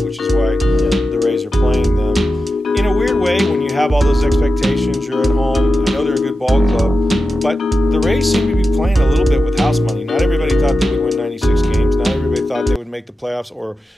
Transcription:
0.19 vibraphone C#4 D#4 F#4 A#4
0.29 kick, closed hi-hat
0.60 upright bass B1, vibraphone C#4 D#4 F#4 A#4, kick, closed hi-hat
0.79 closed hi-hat
0.92 snare, closed hi-hat
1.22 closed hi-hat
1.52 upright bass E2, vibraphone B3 D#4 F#4 G#4, kick, closed hi-hat
1.74 snare, closed hi-hat
1.84 kick, closed hi-hat
2.15 upright bass D#2, snare, closed hi-hat
2.46 closed hi-hat
2.65 vibraphone B3 D#4 F#4 G#4
2.77 kick, closed hi-hat
3.07 upright bass E2, vibraphone B3 D#4 F#4 G#4, closed hi-hat
3.26 closed hi-hat
3.39 snare, closed hi-hat
3.69 closed hi-hat
3.90 kick
4.00 upright bass C#2, vibraphone B3 D#4 E4 G#4, kick, closed hi-hat
4.21 closed hi-hat
4.32 kick, closed hi-hat
4.63 upright bass B1, snare, closed hi-hat
4.94 closed hi-hat
5.12 vibraphone B3 D#4 E4 G#4
5.24 kick, closed hi-hat
5.55 upright bass C#2, vibraphone B3 D#4 E4 G#4, kick, closed hi-hat
5.74 closed hi-hat
5.87 snare, closed hi-hat
6.17 closed hi-hat
6.48 upright bass F#1, vibraphone A#3 D#4 E4 G#4, kick, closed hi-hat
6.69 snare
6.79 kick, closed hi-hat
7.10 upright bass E1, snare, closed hi-hat
7.30 closed hi-hat
7.41 closed hi-hat
7.60 vibraphone A#3 D#4 E4 G#4
7.72 kick, closed hi-hat
8.02 upright bass F#1, vibraphone A#3 D#4 E4 G#4, closed hi-hat
8.21 closed hi-hat
8.34 snare, closed hi-hat
8.53 kick
8.64 closed hi-hat
8.85 kick
8.95 upright bass B1, vibraphone C#4 D#4 F#4 A#4, kick, closed hi-hat
9.16 closed hi-hat
9.26 kick, closed hi-hat
9.57 upright bass A#1, snare, closed hi-hat
9.89 closed hi-hat
10.08 vibraphone C#4 D#4 F#4 A#4
10.19 kick, closed hi-hat
10.50 upright bass B1, vibraphone C#4 D#4 F#4 A#4, kick, closed hi-hat
10.69 closed hi-hat
10.81 snare, closed hi-hat
11.11 closed hi-hat
11.41 upright bass E2, vibraphone B3 D#4 F#4 G#4, kick, closed hi-hat
11.63 snare, closed hi-hat
11.74 kick, closed hi-hat
12.05 upright bass D#2, snare, closed hi-hat
12.36 closed hi-hat
12.55 vibraphone B3 D#4 F#4 G#4
12.66 kick, closed hi-hat

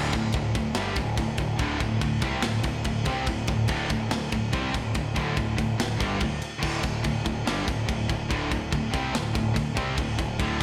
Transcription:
Already playing: picked electric bass D1, overdriven electric guitar D2 A2 D3
0.13 picked electric bass D1, overdriven electric guitar D2 A2, kick, ride
0.32 picked electric bass D1, overdriven electric guitar D2 A2, kick, ride
0.54 picked electric bass D1, overdriven electric guitar D2 A2, kick, ride
0.74 picked electric bass G1, overdriven electric guitar G2 D3 G3, snare, ride
0.94 picked electric bass D1, overdriven electric guitar D2 A2, kick, ride
1.17 picked electric bass D1, overdriven electric guitar D2 A2, kick, ride
1.36 picked electric bass D1, overdriven electric guitar D2 A2, kick, ride
1.40 distorted electric guitar D2
1.57 picked electric bass D1, overdriven electric guitar D2 A2 D3, kick, ride
1.62 distorted electric guitar D3
1.78 picked electric bass D1, overdriven electric guitar D2 A2, kick, ride
1.99 picked electric bass D1, overdriven electric guitar D2 A2, kick, ride
2.20 picked electric bass C2, overdriven electric guitar C3 G3 C4, kick, ride
2.41 picked electric bass D1, overdriven electric guitar D2 A2, snare, ride
2.63 picked electric bass D1, overdriven electric guitar D2 A2, kick, ride
2.83 picked electric bass D1, overdriven electric guitar D2 A2, kick, ride
3.04 picked electric bass C2, overdriven electric guitar C3 G3 C4, kick, ride
3.25 picked electric bass D1, overdriven electric guitar D2 A2, kick, ride
3.47 picked electric bass D1, overdriven electric guitar D2 A2, kick, ride
3.68 picked electric bass D1, overdriven electric guitar D2 A2 D3, kick, ride
3.89 picked electric bass D1, overdriven electric guitar D2 A2, kick, ride
4.09 picked electric bass D1, overdriven electric guitar D2 A2, snare, ride
4.32 picked electric bass D1, overdriven electric guitar D2 A2, kick, ride
4.52 picked electric bass C2, overdriven electric guitar C3 G3 C4, kick, ride
4.74 picked electric bass D1, overdriven electric guitar D2 A2, kick, ride
4.95 picked electric bass D1, overdriven electric guitar D2 A2, kick, ride
5.14 picked electric bass D1, overdriven electric guitar D2 A2 D3, kick, ride
5.36 picked electric bass D1, overdriven electric guitar D2 A2, kick, ride
5.57 picked electric bass D1, overdriven electric guitar D2 A2, kick, ride
5.77 picked electric bass D1, overdriven electric guitar D2 A2, snare, ride
6.00 picked electric bass G1, overdriven electric guitar G2 D3 G3, kick, ride
6.20 picked electric bass D1, overdriven electric guitar D2 A2, kick, ride
6.42 ride
6.61 picked electric bass D1, overdriven electric guitar D2 A2 D3, kick, crash
6.82 picked electric bass D1, overdriven electric guitar D2 A2, kick, ride
7.03 picked electric bass D1, overdriven electric guitar D2 A2, kick, ride
7.25 picked electric bass D1, overdriven electric guitar D2 A2, kick, ride
7.46 picked electric bass G1, overdriven electric guitar G2 D3 G3, snare, ride
7.67 picked electric bass D1, overdriven electric guitar D2 A2, kick, ride
7.88 picked electric bass D1, overdriven electric guitar D2 A2, kick, ride
8.08 picked electric bass D1, overdriven electric guitar D2 A2, kick, ride
8.30 picked electric bass D1, overdriven electric guitar D2 A2 D3, kick, ride
8.51 picked electric bass D1, overdriven electric guitar D2 A2, kick, ride
8.72 picked electric bass D1, overdriven electric guitar D2 A2, kick, ride
8.94 picked electric bass C2, overdriven electric guitar C3 G3 C4, kick, ride
9.14 picked electric bass D1, overdriven electric guitar D2 A2, snare, ride
9.35 picked electric bass D1, overdriven electric guitar D2 A2, kick, ride
9.54 picked electric bass D1, overdriven electric guitar D2 A2, kick, ride
9.75 picked electric bass C2, overdriven electric guitar C3 G3 C4, kick, ride
9.97 picked electric bass D1, overdriven electric guitar D2 A2, kick, ride
10.17 picked electric bass D1, overdriven electric guitar D2 A2, kick, ride
10.39 picked electric bass D1, overdriven electric guitar D2 A2 D3, kick, ride

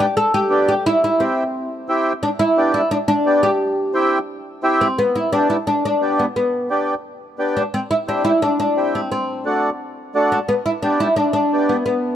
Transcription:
0.00 oud G4
0.17 oud A4
0.34 oud G4
0.50 accordion B3 D4 G4
0.69 oud G4
0.86 oud E4
1.04 oud E4
1.19 accordion C4 E4 G4, oud C4
1.89 accordion C4 E4 G4
2.23 oud D4
2.39 oud E4
2.57 accordion B3 D4 G4
2.74 oud E4
2.91 oud D4
3.08 oud D4
3.26 accordion B3 D4 G4
3.43 oud G4
3.94 accordion C4 E4 G4
4.63 accordion C4 E4 G4
4.81 oud C4
4.99 oud B3
5.15 oud E4
5.32 accordion B3 D4 G4, oud D4
5.50 oud E4
5.67 oud D4
5.85 oud D4
6.01 accordion B3 D4 G4
6.19 oud B3
6.36 oud B3
6.70 accordion B3 D4 G4
7.39 accordion B3 D4 G4
7.57 oud D4
7.74 oud C4
7.91 oud E4
8.07 accordion C4 E4 G4, oud D4
8.24 oud E4
8.42 oud D4
8.60 oud D4
8.76 accordion C4 E4 G4
8.95 oud C4
9.12 oud C4
9.45 accordion A3 D4 F#4
10.15 accordion A3 D4 F#4
10.32 oud D4
10.48 oud B3
10.66 oud E4
10.82 accordion B3 D4 G4, oud D4
11.00 oud E4
11.16 oud D4
11.33 oud D4
11.53 accordion B3 D4 G4
11.69 oud B3
11.86 oud B3

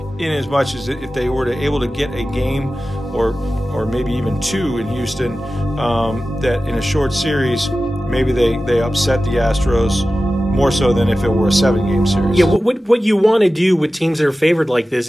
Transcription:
Already playing: synth drone G1 G2
7.72 kettle gongs F4
8.68 analog synth pad G3
9.48 analog synth pad F4
9.61 kettle gongs C2
11.34 analog synth pad G5
11.65 analog synth pad C5

